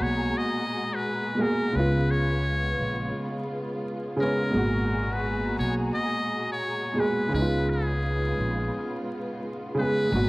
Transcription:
Already playing: A#2 B2 G#3 F#4 G#4 A#5
0.01 B1 C#5
0.37 D#5
0.95 B4
1.35 B2 G#3
1.39 A#3 G#4 A#4
1.73 C#2 C#3 G#3 B3 F4 B4
1.77 B3 F4
2.11 C#5
2.79 A#1
4.16 C#3 G#3 A#4
4.20 B3 C#4
4.51 G#1 B2 G#3 F#4 G#4 A#5
4.55 A#2 F#4
5.13 B4
5.58 B1 C#5
5.94 D#5
6.52 C#5
6.94 B2 G#3
6.98 A#2 G#4 B4
7.29 C#3 G#3
7.33 C#2 C#3 G#3 B3 D#4 F4 B4
7.42 F4
7.69 G#4
8.38 A#1
9.75 C#3 G#3
9.79 B3 G#4 B4
10.09 G#1 A#2 G#3 G#4
10.13 A#2 B2 F#4 A#5

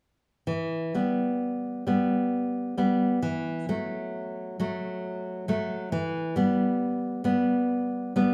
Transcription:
0.47 E3
0.94 G3 B3
1.87 G3 B3
2.78 G3 B3
3.22 E3
3.69 F#3 A3
4.60 F#3 A3
5.48 F#3 A3
5.92 E3
6.36 G3 B3
7.24 G3 B3
8.16 G3 B3

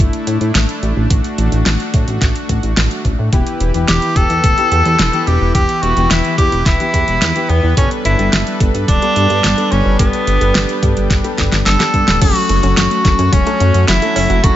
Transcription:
Already playing: A3 D4 E4
0.13 closed hi-hat
0.27 A2, closed hi-hat
0.41 A2, closed hi-hat
0.55 A1, snare, closed hi-hat
0.69 closed hi-hat
0.83 A1, closed hi-hat
0.97 A1
1.10 A1 F#4, kick, closed hi-hat
1.24 closed hi-hat
1.38 A1, closed hi-hat
1.52 A1, closed hi-hat
1.66 A1, snare, closed hi-hat
1.80 closed hi-hat
1.94 A2, kick, closed hi-hat
2.08 A1, closed hi-hat
2.21 A1, kick, snare, closed hi-hat
2.35 closed hi-hat
2.49 A1, kick, closed hi-hat
2.63 A1, closed hi-hat
2.77 A1, snare, closed hi-hat
2.91 closed hi-hat
3.05 A1, kick, closed hi-hat
3.19 A2
3.33 E1 E3 B3 E4 G4 B4, kick, closed hi-hat
3.47 closed hi-hat
3.60 E1, closed hi-hat
3.74 E1 E3 B3 G4, closed hi-hat
3.88 E1 G4, snare, closed hi-hat
4.02 closed hi-hat
4.16 E1 E3 B3 G4 A4, kick, closed hi-hat
4.30 E2, closed hi-hat
4.44 D1, kick, closed hi-hat
4.58 E3 B3 G4, closed hi-hat
4.72 E2, closed hi-hat
4.85 E2, closed hi-hat
4.99 E1, snare, closed hi-hat
5.13 E3 B3 G4, closed hi-hat
5.27 E1 G4, closed hi-hat
5.41 E1
5.55 E1 E3 B3 G4, kick, closed hi-hat
5.69 closed hi-hat
5.83 E1 F#4, closed hi-hat
5.97 E1 E3 B3 G4, closed hi-hat
6.10 E1 E4, snare, closed hi-hat
6.24 closed hi-hat
6.38 E2 E3 B3 G4, kick, closed hi-hat
6.52 E1, closed hi-hat
6.66 E1 E4, kick, snare, closed hi-hat
6.80 E3 B3 G4, closed hi-hat
6.94 E2, kick, closed hi-hat
7.08 E1, closed hi-hat
7.22 E2, snare, closed hi-hat
7.35 E3 B3 G4, closed hi-hat
7.49 E2 B3, closed hi-hat
7.63 E2
7.77 G1 G3 B3 C#4 D4 A4, kick, closed hi-hat
7.91 closed hi-hat
8.05 G1 E4, closed hi-hat
8.19 G1 G3 B3 A4, closed hi-hat
8.33 G1, snare, closed hi-hat
8.47 closed hi-hat
8.60 G1 G3 B3 A4, kick, closed hi-hat
8.74 G2, closed hi-hat
8.88 D1 D4, kick, closed hi-hat
9.02 G3 B3 A4, closed hi-hat
9.16 G2, closed hi-hat
9.30 G2, closed hi-hat
9.44 G1, snare, closed hi-hat
9.58 G3 B3 A4, closed hi-hat
9.72 G1 C#4, closed hi-hat
9.86 G1
9.99 G1 G3 B3 G4 A4, kick, closed hi-hat
10.13 closed hi-hat
10.27 G1, closed hi-hat
10.41 G1 G3 B3 A4, closed hi-hat
10.55 G1, snare, closed hi-hat
10.69 closed hi-hat
10.83 G2 G3 B3 A4, kick, closed hi-hat
10.97 G1, closed hi-hat
11.10 G1, kick, snare, closed hi-hat
11.24 G3 B3 A4, closed hi-hat
11.38 G1, kick, snare, closed hi-hat
11.52 G1, snare, closed hi-hat
11.66 G1 A4, snare, closed hi-hat
11.80 G3 B3 A4, snare, closed hi-hat
11.94 G2, kick, closed hi-hat
12.08 D1, snare, closed hi-hat
12.21 F#1 F#3 A3 C#4 F#4 A4, kick, closed hi-hat, crash
12.36 closed hi-hat
12.49 F#1 A3, closed hi-hat
12.63 F#1 F#3 C#4 A4, closed hi-hat
12.77 F#1 F#3 F#4, snare, closed hi-hat
12.91 A3, closed hi-hat
13.05 F#1 F#3 C#4 A4, kick, snare, closed hi-hat
13.19 F#2 C#4, closed hi-hat
13.33 E1 F#3 C#4, kick, closed hi-hat
13.46 F#3 A3 C#4 A4, closed hi-hat
13.60 F#2 C#4, closed hi-hat
13.74 F#2, closed hi-hat
13.88 F#1 F#3 E4, snare, closed hi-hat
14.02 F#3 A3 C#4 A4, closed hi-hat
14.16 F#1 C#4, open hi-hat
14.30 F#1 F#3, closed hi-hat
14.44 F#1 F#3 C#4 E4 F#4 A4, kick, closed hi-hat

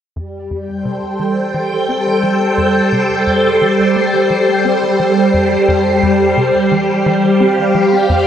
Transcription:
0.16 F2 G3 D5
0.51 F2
0.57 G5
0.73 C5
0.78 A4
0.85 C3
1.19 E3
1.54 E3
1.89 C4
2.23 F3
2.58 F2
2.92 C3
3.27 F2
3.61 E3
3.96 A3
4.30 F3
4.65 C4
5.00 F3
5.34 F2
5.68 F2
6.03 F2
6.37 C3
6.47 G4
6.72 E3
7.06 E3
7.18 F5
7.40 C4
7.75 F3
8.09 F2

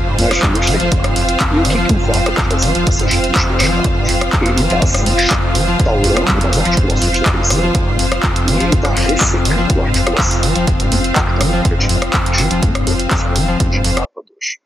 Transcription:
Already playing: C4 F4 C5 F5
0.07 G#2
0.18 F1 F2, open hi-hat
0.31 cross-stick, closed hi-hat
0.43 F2, kick, clap
0.55 closed hi-hat
0.67 F1 F3, open hi-hat
0.80 F1 F3, closed hi-hat
0.92 D#1 F2, kick, closed hi-hat
1.04 G#2, cross-stick, closed hi-hat
1.16 F1 F2, open hi-hat
1.29 closed hi-hat
1.40 F2, kick, clap, closed hi-hat
1.65 F1 F3, open hi-hat
1.77 F3
1.89 F2, kick, closed hi-hat
2.02 G#2
2.14 F1 F2, open hi-hat
2.26 cross-stick, closed hi-hat
2.38 F2, kick, clap
2.51 closed hi-hat
2.62 F1 F3, open hi-hat
2.75 F1 F3, closed hi-hat
2.87 D#1 F2, kick, closed hi-hat
2.99 G#2, closed hi-hat
3.11 F1 F2, open hi-hat
3.24 closed hi-hat
3.35 F2, kick, clap, closed hi-hat
3.60 F1 F3, cross-stick, open hi-hat
3.73 F3
3.84 F2, kick, closed hi-hat
3.97 G#2
4.09 F1 F2, open hi-hat
4.21 cross-stick, closed hi-hat
4.33 F2, kick, clap
4.46 closed hi-hat
4.57 F1 F3, open hi-hat
4.70 F1 F3, closed hi-hat
4.82 D#1 F2, kick, closed hi-hat
4.94 G#2, cross-stick, closed hi-hat
5.06 F1 F2, open hi-hat
5.19 closed hi-hat
5.30 F2, kick, clap, closed hi-hat
5.55 F1 F3, open hi-hat
5.68 F3
5.80 F2, kick, closed hi-hat
5.92 G#2
6.04 F1 F2, open hi-hat
6.17 cross-stick, closed hi-hat
6.28 F2, kick, clap
6.41 closed hi-hat
6.53 F1 F3, open hi-hat
6.65 F1 F3, closed hi-hat
6.77 D#1 F2, kick, closed hi-hat
6.90 G#2, closed hi-hat
7.01 F1 F2, open hi-hat
7.14 closed hi-hat
7.26 F2, kick, clap, closed hi-hat
7.50 F1 F3, cross-stick, open hi-hat
7.63 F3
7.75 F2 C4, kick, closed hi-hat
7.87 G#2
7.99 F1 F2, open hi-hat
8.12 cross-stick, closed hi-hat
8.23 F2, kick, clap
8.36 closed hi-hat
8.48 F1 F3, open hi-hat
8.60 F1 F3, closed hi-hat
8.72 D#1 F2, kick, closed hi-hat
8.85 G#2, cross-stick, closed hi-hat
8.97 F1 F2, open hi-hat
9.09 closed hi-hat
9.21 F2, kick, clap, closed hi-hat
9.45 F1 F3, open hi-hat
9.58 F3
9.70 F2, kick, closed hi-hat
9.82 G#2
9.94 F1 F2, open hi-hat
10.07 cross-stick, closed hi-hat
10.18 F2, kick, clap
10.31 closed hi-hat
10.43 F1 F3, open hi-hat
10.55 F1 F3, closed hi-hat
10.67 D#1 F2, kick, closed hi-hat
10.80 G#2, closed hi-hat
10.92 F1 F2, open hi-hat
11.04 closed hi-hat
11.16 F2, kick, clap, closed hi-hat
11.40 F1 F3, cross-stick, open hi-hat
11.53 F3
11.65 F2, kick, closed hi-hat
11.78 G#2
11.89 F1 F2, open hi-hat
12.02 cross-stick, closed hi-hat
12.14 F2, kick, clap
12.26 closed hi-hat
12.38 F1 F3, open hi-hat
12.50 F1 F3, closed hi-hat
12.62 D#1 F2, kick, closed hi-hat
12.75 G#2, cross-stick, closed hi-hat
12.87 F1 F2, open hi-hat
12.99 closed hi-hat
13.11 F2, kick, clap, closed hi-hat
13.35 F1 F3, open hi-hat
13.48 F3
13.60 F2, kick, closed hi-hat
13.72 G#2
13.84 F1 F2, open hi-hat
13.97 cross-stick, closed hi-hat

